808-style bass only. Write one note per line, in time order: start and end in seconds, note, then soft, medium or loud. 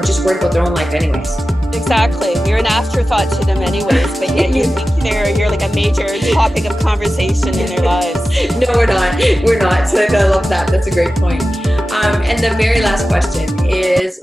0.41 0.73 D2 loud
0.76 1.21 D2 medium
1.25 1.35 D1 medium
1.38 1.57 D2 medium
1.62 1.81 D2 loud
1.86 1.95 D2 loud
2.35 2.66 D2 loud
2.69 3.14 D2 medium
3.18 3.51 D2 loud
3.56 3.64 D2 medium
3.67 3.77 C2 medium
4.29 4.60 D2 loud
4.63 5.08 D2 medium
5.11 5.22 D1 medium
5.25 5.44 D2 medium
5.49 5.68 D2 loud
5.73 5.82 D2 loud
6.22 6.53 D2 loud
6.56 7.01 D2 medium
7.05 7.38 D2 medium
7.43 7.51 D2 medium
7.53 7.64 C2 medium
8.15 8.47 D2 loud
8.50 8.95 D2 medium
8.98 9.09 D1 medium
9.12 9.31 D2 medium
9.36 9.55 D2 loud
9.60 9.69 D2 loud
10.09 10.40 D2 loud
10.44 10.89 D2 medium
10.92 11.25 D2 loud
11.30 11.38 D2 medium
11.41 11.51 C2 medium
12.03 12.34 D2 loud
12.38 12.82 D2 medium
12.86 12.97 D1 medium
13.00 13.25 D2 medium
13.24 13.32 D1 medium
13.34 13.45 A1 medium
13.48 13.56 G2 medium
13.97 14.00 D2 loud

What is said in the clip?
just worried about their own life, anyways. Exactly. You're an afterthought to them anyways, but yet you think they're you're like a major topic of conversation in their lives. No, we're not. We're not. So I love that. That's a great point. Um, and the very last question is